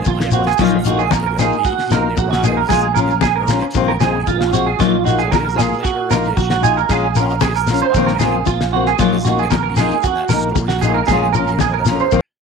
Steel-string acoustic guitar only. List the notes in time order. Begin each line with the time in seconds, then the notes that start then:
0.32 A#3 C4 F4
0.59 F#3 A#3 D#4 F4
0.85 A#3 D#4 F4
1.39 A#3 D#4 F4
1.91 A#3 D#4 F4
2.43 A#3 D#4 F4
2.69 G#3 F4, muted steel-string acoustic guitar stroke
2.97 C#4 F4
3.49 C#4 F4
3.74 D#3 G#3 C4 F4
4.00 G#3 C4 F4
4.51 G#3 C4 F4
4.79 F#3 A#3 D#4 F4
5.04 A#3 D#4 F4
5.56 A#3 F4
6.10 A#3 D#4 F4
6.62 D#4 F4
6.90 G#3 C#4 F4
7.17 C#4 F4
7.70 C#4 F4
7.96 D#3 A#3 C4 F4
8.21 A#3 C4 F4
8.74 A#3 C4 F4
9.00 F#3 A#3 D#4 F4
9.26 A#3 D#4 F4
9.78 A#3 D#4 F4
10.31 A#3 D#4, muted steel-string acoustic guitar stroke
10.83 A#3 D#4 F4
11.10 G#3 C#4 F4
11.35 C#4 F4
11.88 C#4 F4
12.12 D#3 A#3 C4 F4